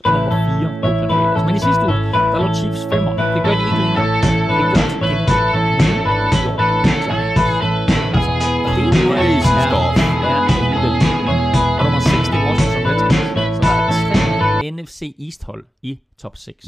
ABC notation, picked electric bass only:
X:1
M:4/4
L:1/16
Q:1/4=115
K:A
V:1 name="Picked electric bass" clef=bass
A,,,2 A,,,3 z A,,,2 A,,,2 A,,,2 A,,,2 G,,,2 | A,,,2 A,,,3 z A,,,2 A,,,2 A,,,2 A,,,2 A,,,2 | A,,,2 A,,,3 z A,,,2 A,,,2 A,,,2 A,,,2 G,,,2 | A,,,2 A,,,3 z A,,,2 A,,,2 A,,,2 A,,,2 E,,,2- |
E,,,2 E,,,3 z E,,,2 E,,,2 E,,,2 E,,,2 F,,,2 | E,,,2 E,,,3 z E,,,2 E,,,2 E,,,2 E,,,2 G,,,2 | A,,,2 A,,,3 z A,,,2 A,,,2 A,,,2 A,,,2 G,,,2 |]